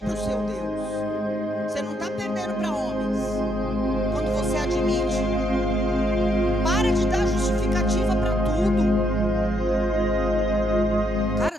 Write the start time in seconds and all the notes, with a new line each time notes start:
Already playing: G#1 G#3 D#4 G4 C5 G5
1.52 G#1
1.60 C4
1.90 F4
2.94 F5
7.74 D#5